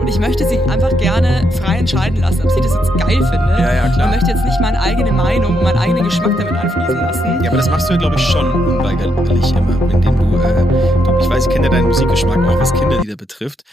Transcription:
Already playing: F1 G#4
0.02 C3
0.15 F2
0.28 F2
0.40 F3 C5
0.53 F2
0.66 C3
0.79 F2
0.91 F2
1.04 F3
1.17 F2
1.29 C3
1.42 F2
1.55 F2
1.68 F3
1.80 F2
1.93 C3
2.06 F2
2.18 F2
2.31 F3
2.44 F2 C5
2.57 C3
2.69 F2 D#5
2.82 F2
2.95 F3
3.08 F2
3.20 C3 F5
3.33 F2
3.46 F2
3.58 F3
3.71 F2
3.84 C3
3.97 F2 G5
4.09 F2
4.22 F3
4.34 F2
4.47 C3 F5
4.60 F2
4.73 F2
4.85 F3
4.98 F2 C5
5.11 C3
5.24 F2
5.36 F2
5.49 F3
5.62 F2
5.74 A#2
5.87 F3
6.00 F3 D#5
6.13 F3
6.25 G#3
6.38 G#2
6.50 F1 F2 F5
6.63 F3
6.76 F2
6.89 C3
7.01 F2
7.14 F2
7.27 F3
7.40 F2
7.52 C3 D#5
7.65 F2
7.78 F2
7.91 F3
8.03 F2 D5
8.16 C3
8.28 F2 C5
8.41 F2
8.54 F3
8.67 F2
8.80 C3
8.92 F2
9.05 F2
9.17 F3
9.30 F2
9.43 C3
9.56 F2
9.69 F2
9.81 F3
9.94 F2
10.06 C3
10.19 F2
10.32 F2 C5
10.44 F3
10.57 F2
10.70 C3
10.83 F2
10.95 F2
11.08 F3
11.21 F2
11.34 C3
11.46 F2
11.59 F2 A#4
11.72 F3
11.84 F2
11.97 C3
12.10 F2
12.23 F2
12.35 F3 C5
12.48 F2
12.61 C3
12.74 F2
12.86 F2
12.99 F3

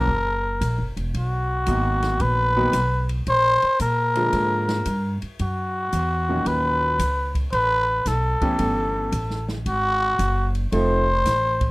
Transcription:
Already playing: A#4
0.08 F#1, kick
0.61 A#1, kick, hi-hat pedal, ride
0.78 F#1
0.97 E1, ride
1.14 B1 F#4, kick, ride
1.66 G#1 D#3 F#3 A#3 B3 F#4, kick, hi-hat pedal, ride
2.02 snare, ride
2.20 A#1 B4, kick, ride
2.56 D#3 F#3 A#3 B3 F#4
2.73 B1, kick, hi-hat pedal, ride
3.09 ride
3.27 A#1 C5, kick, ride
3.62 muted upright bass stroke, ride
3.80 A#2 A#4, kick, hi-hat pedal, ride
4.15 D3 F3 G#3 A#3 F4, ride
4.33 G#2, kick, ride
4.69 snare, ride
4.85 G2, kick, hi-hat pedal, ride
5.22 muted upright bass stroke, ride
5.39 F#2 F#4, kick, ride
5.93 E2, kick, hi-hat pedal, ride
6.29 A#2 D#3 F#3 C#4 F#4
6.46 D#2 B4, kick, ride
6.99 C#2, kick, hi-hat pedal, ride
7.35 kick, ride
7.53 A1 B4, ride
8.06 B1 A4, kick, snare, hi-hat pedal, ride
8.41 E3 A3 B3 C#4 G4, muted upright bass stroke, kick, ride
8.59 G1, kick, ride
9.12 A1, kick, hi-hat pedal, ride
9.30 snare
9.49 snare
9.66 G#1 F#4, kick, ride
10.19 F#1, kick, hi-hat pedal, ride
10.55 ride
10.72 F1 F3 A3 C4 D#4 A4 C5, kick, ride
11.26 A1, kick, snare, hi-hat pedal, ride
11.61 kick, ride

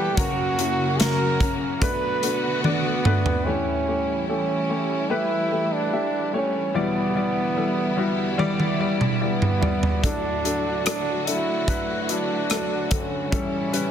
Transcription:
Already playing: E3 G3 B3 E4 G4 A4 B4
0.17 F#2 C#3 F#3 A#3 C#4 F#4 A#4, kick, closed hi-hat
0.58 F#3 C#4 E4, closed hi-hat
0.99 F#3 C#4 A#4, snare, closed hi-hat
1.40 F#3 C#4 A#4, kick, closed hi-hat
1.82 B2 D3 F#3 A3 B3 D4 F#4 B4, kick, closed hi-hat
2.22 A3 D4 F#4, closed hi-hat
2.64 A3 B3 D4 D5, high tom
3.05 A3 D4 B4, mid tom
3.26 floor tom
3.46 A2 E3 G3 A3 C#4 E4 G4 C#5
3.87 A3 G4 C#5
4.28 A3 C#4 G4 A4
4.69 A3 G4 C#5
5.10 A3 E4 G4 B4
5.51 A3 G4 A4
5.73 D4
5.92 A3 G4 E5
6.33 A3 C#4 G4 C#5
6.74 E2 B2 D3 G3 B3 E4 D5
7.15 G3 E4 D5
7.56 G3 E4 A4
7.97 G3 E4 F#4
8.38 G3 E4 D5, high tom
8.60 high tom
8.80 G3 E4 D5
9.01 mid tom
9.21 G3 B3 E4 D5
9.42 mid tom
9.61 G3 E4 D5, floor tom
9.83 floor tom
10.02 D2 A2 F#3 A3 D4 F#4 A4, kick, closed hi-hat
10.44 F#3 D4 A4, closed hi-hat
10.85 F#3 D4 A4, cross-stick, closed hi-hat
11.26 F#3 D4 E4 A4, closed hi-hat
11.67 F#3 D4 B4, kick, closed hi-hat
12.03 E4
12.08 F#3 D4 E4, closed hi-hat
12.50 F#3 D4 A4, cross-stick, closed hi-hat
12.90 D3 F#3 C#4 A4, kick, closed hi-hat
13.32 A2 C#3 E3 G3 C#4 E4 A4, kick, closed hi-hat
13.72 G3 C#4 B4, closed hi-hat

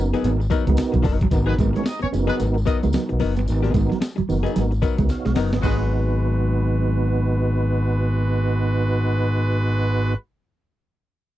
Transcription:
Already playing: F#1 B3 D#4 F#4 A#4
0.14 F#3 B3 D#4 G#4, closed hi-hat, tambourine
0.24 G#1 B3, closed hi-hat, tambourine
0.40 muted hollow-body jazz guitar stroke, tambourine
0.50 F#3 B3 D#4 A#4, muted clean electric guitar stroke, kick, closed hi-hat, tambourine
0.66 C#2 G#3 B3 D#4 F#4 A#4, muted hollow-body jazz guitar stroke, kick, closed hi-hat
0.77 muted hollow-body jazz guitar stroke, snare, closed hi-hat, tambourine
0.92 B1 F#3, muted hollow-body jazz guitar stroke, kick, closed hi-hat
1.02 F#1 F#3 B3 D#4 A#4, muted clean electric guitar stroke, kick, open hi-hat, tambourine
1.19 G1, muted hollow-body jazz guitar stroke, kick, closed hi-hat
1.23 F#3
1.30 G#1 B3 D#4 F#4 A#4, muted hollow-body jazz guitar stroke, kick, closed hi-hat, tambourine
1.46 F#3 B3 D#4 G#4 B4, muted clean electric guitar stroke, snare
1.57 G#1 G#3, muted hollow-body jazz guitar stroke, kick, closed hi-hat, tambourine
1.73 G#3 C#4 C#5, muted hollow-body jazz guitar stroke, snare, closed hi-hat
1.84 D#4 D#5, muted hollow-body jazz guitar stroke, muted clean electric guitar stroke, snare, closed hi-hat, tambourine
1.99 B3 C#4 C#5, muted hollow-body jazz guitar stroke, muted fingered electric bass stroke, closed hi-hat
2.12 F#1 B3 C#4 D#4 F#4 G#4, snare, closed hi-hat, tambourine
2.19 A#4
2.27 F#3 B3 D#4 G#4 B4, closed hi-hat, tambourine
2.40 G#1 B3, closed hi-hat, tambourine
2.54 muted hollow-body jazz guitar stroke, tambourine
2.65 F#3 B3 D#4 A#4 D#5, muted clean electric guitar stroke, kick, closed hi-hat, tambourine
2.81 C#2 G#3 B3 D#4 F#4 A#4, muted hollow-body jazz guitar stroke, closed hi-hat, tambourine
2.93 F#3, snare, closed hi-hat, tambourine
3.09 B1, muted hollow-body jazz guitar stroke, muted clean electric guitar stroke, closed hi-hat
3.20 F#1 F#3 B3 D#4 A#4, open hi-hat, tambourine
3.36 G1 B3, muted hollow-body jazz guitar stroke, closed hi-hat, tambourine
3.46 G#1 B3 D#4 F#4 A#4, muted hollow-body jazz guitar stroke, closed hi-hat, tambourine
3.63 F#3 B3 D#4 G#4, muted clean electric guitar stroke, snare, closed hi-hat
3.73 G#1 G#3, muted hollow-body jazz guitar stroke, kick, closed hi-hat, tambourine
3.89 F#3, muted hollow-body jazz guitar stroke, snare, closed hi-hat
4.00 muted hollow-body jazz guitar stroke, muted clean electric guitar stroke, snare, closed hi-hat, tambourine
4.16 F#3, muted hollow-body jazz guitar stroke, muted fingered electric bass stroke, closed hi-hat
4.28 F#1 D#3 B3 D#4 F#4 A#4, open hi-hat, tambourine
4.43 F#3 B3 D#4 G#4, closed hi-hat, tambourine
4.56 G#1 F#3, snare, closed hi-hat, tambourine
4.71 muted hollow-body jazz guitar stroke, closed hi-hat, tambourine
4.82 F#3 B3 D#4 A#4, muted clean electric guitar stroke, kick, closed hi-hat, tambourine
4.98 C#2 G#3 B3 D#4 F#4 A#4, muted hollow-body jazz guitar stroke, kick, closed hi-hat, tambourine
5.08 C#5 F5, muted hollow-body jazz guitar stroke, snare, closed hi-hat, tambourine
5.25 B1 G#3, muted hollow-body jazz guitar stroke, snare, closed hi-hat
5.35 F#1 F#3 B3 D#4 A#4 D#5 F#5, snare, open hi-hat, tambourine
5.51 G1 B3 B4 D#5, muted hollow-body jazz guitar stroke, snare, closed hi-hat
5.61 G#1 F#3 G#3 B3 D#4 F#4 B4, kick, tambourine, crash
5.66 G#4

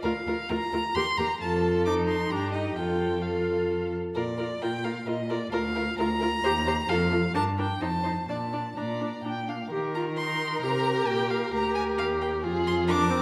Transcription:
0.03 D2 F4 A#4 F5
0.27 D2 F4 A#4
0.49 D2 F4 A#4 A#5
0.72 D2 F4 A#4
0.95 D#2 G4 A#4 C6
1.18 D#2 G4 A#4 A#5
1.40 F2 F4 A4 A5
1.85 D#4 D6
2.07 C6
2.30 G2 D4 G4 A#5
2.52 D#4 D#5
2.76 F2 F4 A4 G5
3.22 F4 A4 F5
4.15 A#2 F4 A#4 D5
4.37 F4 A#4
4.62 A#2 F4 A#4 G5
4.83 F4 A#4 F5
5.06 A#2 F4 A#4 D#5
5.29 F4 A#4 D5
5.52 D2 F4 A#4 F5
5.75 F4 A#4
5.98 D2 F4 A#4 A#5
6.20 F4 A#4
6.43 D#2 G4 C5
6.66 G4 C5
6.89 F2 F4 A4 F5
7.11 F4 A4
7.35 G2 D4 A#4 A5
7.58 D4 A#4 G5
7.81 F2 D#4 C5 A5
8.03 D#4 C5
8.28 A#2 D4 D5 A5
8.53 D4 D5
8.76 A#2 D4 D5 A#5
9.00 D4
9.24 A#2 D4 G5
9.48 D4 F5
9.71 D#3 G4 A#4
9.95 F4 A#5
10.17 D#4 C6
10.62 C3 G4 A#5
11.07 A#2 G5
11.30 F5
11.53 D2 G4 A#5
11.74 G#5
11.98 D#2 F5
12.21 G5
12.44 F2 F4 G#4
12.67 C6
12.88 D4 A#4 D6
13.11 C4

